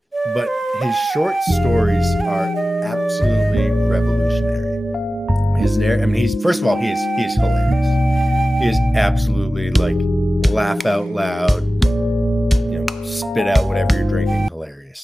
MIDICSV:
0, 0, Header, 1, 6, 480
1, 0, Start_track
1, 0, Tempo, 689655
1, 1033, Time_signature, 6, 3, 24, 8
1, 10079, End_track
2, 0, Start_track
2, 0, Title_t, "Bansuri"
2, 0, Program_c, 0, 73
2, 90, Note_on_c, 0, 74, 87
2, 328, Note_on_c, 0, 72, 86
2, 339, Note_off_c, 0, 74, 0
2, 572, Note_on_c, 0, 80, 102
2, 582, Note_off_c, 0, 72, 0
2, 767, Note_on_c, 0, 78, 64
2, 778, Note_off_c, 0, 80, 0
2, 816, Note_on_c, 0, 79, 93
2, 826, Note_off_c, 0, 78, 0
2, 1059, Note_on_c, 0, 77, 87
2, 1070, Note_off_c, 0, 79, 0
2, 1286, Note_off_c, 0, 77, 0
2, 1295, Note_on_c, 0, 77, 81
2, 1536, Note_on_c, 0, 80, 82
2, 1547, Note_off_c, 0, 77, 0
2, 1566, Note_on_c, 0, 79, 89
2, 1573, Note_off_c, 0, 80, 0
2, 1765, Note_off_c, 0, 79, 0
2, 1779, Note_on_c, 0, 75, 81
2, 1990, Note_off_c, 0, 75, 0
2, 2019, Note_on_c, 0, 74, 85
2, 2253, Note_on_c, 0, 75, 81
2, 2263, Note_off_c, 0, 74, 0
2, 2492, Note_on_c, 0, 73, 67
2, 2502, Note_off_c, 0, 75, 0
2, 2582, Note_off_c, 0, 73, 0
2, 2582, Note_on_c, 0, 74, 67
2, 3442, Note_off_c, 0, 74, 0
2, 4662, Note_on_c, 0, 80, 78
2, 4685, Note_on_c, 0, 79, 85
2, 4692, Note_off_c, 0, 80, 0
2, 5100, Note_off_c, 0, 79, 0
2, 5139, Note_on_c, 0, 77, 83
2, 5373, Note_on_c, 0, 79, 94
2, 5383, Note_off_c, 0, 77, 0
2, 6323, Note_off_c, 0, 79, 0
2, 9931, Note_on_c, 0, 79, 95
2, 10079, Note_off_c, 0, 79, 0
2, 10079, End_track
3, 0, Start_track
3, 0, Title_t, "Tine electric piano"
3, 0, Program_c, 1, 4
3, 1023, Note_on_c, 1, 53, 60
3, 1034, Note_on_c, 1, 63, 50
3, 1046, Note_on_c, 1, 67, 51
3, 1055, Note_on_c, 1, 68, 63
3, 1158, Control_c, 1, 64, 127
3, 2440, Note_off_c, 1, 53, 0
3, 2446, Note_off_c, 1, 63, 0
3, 2451, Note_off_c, 1, 67, 0
3, 2456, Note_off_c, 1, 68, 0
3, 2461, Note_on_c, 1, 58, 60
3, 2472, Note_on_c, 1, 68, 54
3, 2483, Control_c, 1, 64, 0
3, 2484, Note_on_c, 1, 72, 48
3, 2495, Note_on_c, 1, 74, 58
3, 2607, Control_c, 1, 64, 127
3, 3441, Note_on_c, 1, 77, 63
3, 3660, Note_off_c, 1, 77, 0
3, 3678, Note_on_c, 1, 82, 58
3, 3879, Note_off_c, 1, 58, 0
3, 3885, Note_off_c, 1, 68, 0
3, 3891, Note_off_c, 1, 72, 0
3, 3896, Note_off_c, 1, 74, 0
3, 3899, Note_off_c, 1, 82, 0
3, 3899, Note_on_c, 1, 56, 66
3, 3911, Note_on_c, 1, 63, 64
3, 3922, Control_c, 1, 64, 0
3, 3922, Note_on_c, 1, 65, 62
3, 3935, Note_on_c, 1, 72, 75
3, 4061, Control_c, 1, 64, 127
3, 5318, Note_off_c, 1, 56, 0
3, 5324, Note_off_c, 1, 63, 0
3, 5329, Note_off_c, 1, 65, 0
3, 5336, Note_off_c, 1, 72, 0
3, 5338, Note_on_c, 1, 48, 55
3, 5352, Note_on_c, 1, 58, 52
3, 5362, Control_c, 1, 64, 0
3, 5363, Note_on_c, 1, 63, 50
3, 5375, Note_on_c, 1, 74, 63
3, 5494, Control_c, 1, 64, 127
3, 6757, Note_off_c, 1, 48, 0
3, 6764, Note_off_c, 1, 58, 0
3, 6770, Note_off_c, 1, 63, 0
3, 6776, Note_off_c, 1, 74, 0
3, 6781, Note_on_c, 1, 53, 62
3, 6791, Note_on_c, 1, 63, 60
3, 6800, Control_c, 1, 64, 0
3, 6803, Note_on_c, 1, 67, 62
3, 6816, Note_on_c, 1, 68, 79
3, 6929, Control_c, 1, 64, 127
3, 8199, Note_off_c, 1, 53, 0
3, 8204, Note_off_c, 1, 63, 0
3, 8210, Note_off_c, 1, 67, 0
3, 8217, Note_off_c, 1, 68, 0
3, 8221, Note_on_c, 1, 58, 70
3, 8233, Note_on_c, 1, 68, 63
3, 8242, Control_c, 1, 64, 0
3, 8245, Note_on_c, 1, 72, 61
3, 8256, Note_on_c, 1, 74, 81
3, 8367, Control_c, 1, 64, 127
3, 9180, Note_off_c, 1, 72, 0
3, 9185, Note_off_c, 1, 74, 0
3, 9201, Note_on_c, 1, 82, 55
3, 9206, Note_on_c, 1, 77, 51
3, 9311, Note_off_c, 1, 82, 0
3, 9314, Note_off_c, 1, 77, 0
3, 9318, Note_on_c, 1, 80, 69
3, 9320, Note_on_c, 1, 74, 51
3, 9544, Note_off_c, 1, 80, 0
3, 9545, Note_off_c, 1, 74, 0
3, 9561, Note_on_c, 1, 77, 60
3, 9566, Note_on_c, 1, 72, 49
3, 9639, Note_off_c, 1, 58, 0
3, 9645, Note_off_c, 1, 68, 0
3, 9666, Note_on_c, 1, 56, 67
3, 9678, Note_on_c, 1, 63, 58
3, 9682, Control_c, 1, 64, 0
3, 9688, Note_on_c, 1, 65, 63
3, 9691, Note_off_c, 1, 72, 0
3, 9700, Note_on_c, 1, 72, 75
3, 9785, Note_off_c, 1, 77, 0
3, 9813, Control_c, 1, 64, 127
3, 10079, Note_off_c, 1, 56, 0
3, 10079, Note_off_c, 1, 63, 0
3, 10079, Note_off_c, 1, 65, 0
3, 10079, Note_off_c, 1, 72, 0
3, 10079, End_track
4, 0, Start_track
4, 0, Title_t, "Fingered electric bass"
4, 0, Program_c, 2, 33
4, 1042, Note_on_c, 2, 29, 78
4, 1489, Note_off_c, 2, 29, 0
4, 2241, Note_on_c, 2, 32, 73
4, 2453, Note_off_c, 2, 32, 0
4, 2481, Note_on_c, 2, 34, 88
4, 3197, Note_off_c, 2, 34, 0
4, 3197, Note_on_c, 2, 32, 82
4, 3647, Note_off_c, 2, 32, 0
4, 3682, Note_on_c, 2, 31, 70
4, 3894, Note_off_c, 2, 31, 0
4, 3920, Note_on_c, 2, 32, 86
4, 4369, Note_off_c, 2, 32, 0
4, 5125, Note_on_c, 2, 34, 68
4, 5335, Note_off_c, 2, 34, 0
4, 5362, Note_on_c, 2, 36, 77
4, 6050, Note_off_c, 2, 36, 0
4, 6084, Note_on_c, 2, 34, 66
4, 6562, Note_off_c, 2, 34, 0
4, 6562, Note_on_c, 2, 31, 62
4, 6774, Note_off_c, 2, 31, 0
4, 6796, Note_on_c, 2, 29, 79
4, 7247, Note_off_c, 2, 29, 0
4, 7999, Note_on_c, 2, 32, 73
4, 8212, Note_off_c, 2, 32, 0
4, 8233, Note_on_c, 2, 34, 86
4, 8959, Note_off_c, 2, 34, 0
4, 8959, Note_on_c, 2, 32, 77
4, 9408, Note_off_c, 2, 32, 0
4, 9438, Note_on_c, 2, 31, 83
4, 9652, Note_off_c, 2, 31, 0
4, 9678, Note_on_c, 2, 32, 86
4, 10079, Note_off_c, 2, 32, 0
4, 10079, End_track
5, 0, Start_track
5, 0, Title_t, "Muted fingered electric bass strokes"
5, 1524, Note_on_c, 9, 29, 40
5, 1593, Note_off_c, 9, 29, 0
5, 4400, Note_on_c, 9, 29, 39
5, 4470, Note_off_c, 9, 29, 0
5, 10079, End_track
6, 0, Start_track
6, 0, Title_t, "Drums"
6, 6789, Note_on_c, 9, 36, 85
6, 6789, Note_on_c, 9, 42, 58
6, 6858, Note_off_c, 9, 42, 0
6, 6859, Note_off_c, 9, 36, 0
6, 7265, Note_on_c, 9, 42, 71
6, 7270, Note_on_c, 9, 36, 66
6, 7334, Note_off_c, 9, 42, 0
6, 7340, Note_off_c, 9, 36, 0
6, 7520, Note_on_c, 9, 26, 93
6, 7521, Note_on_c, 9, 42, 62
6, 7590, Note_off_c, 9, 26, 0
6, 7591, Note_off_c, 9, 42, 0
6, 7993, Note_on_c, 9, 36, 80
6, 7997, Note_on_c, 9, 42, 54
6, 8062, Note_off_c, 9, 36, 0
6, 8067, Note_off_c, 9, 42, 0
6, 8228, Note_on_c, 9, 42, 57
6, 8230, Note_on_c, 9, 36, 97
6, 8298, Note_off_c, 9, 42, 0
6, 8299, Note_off_c, 9, 36, 0
6, 8707, Note_on_c, 9, 42, 66
6, 8712, Note_on_c, 9, 36, 68
6, 8777, Note_off_c, 9, 42, 0
6, 8782, Note_off_c, 9, 36, 0
6, 8966, Note_on_c, 9, 26, 91
6, 8967, Note_on_c, 9, 42, 65
6, 9036, Note_off_c, 9, 26, 0
6, 9036, Note_off_c, 9, 42, 0
6, 9434, Note_on_c, 9, 36, 86
6, 9437, Note_on_c, 9, 42, 56
6, 9503, Note_off_c, 9, 36, 0
6, 9507, Note_off_c, 9, 42, 0
6, 9672, Note_on_c, 9, 36, 95
6, 9674, Note_on_c, 9, 42, 60
6, 9742, Note_off_c, 9, 36, 0
6, 9744, Note_off_c, 9, 42, 0
6, 10079, End_track
0, 0, End_of_file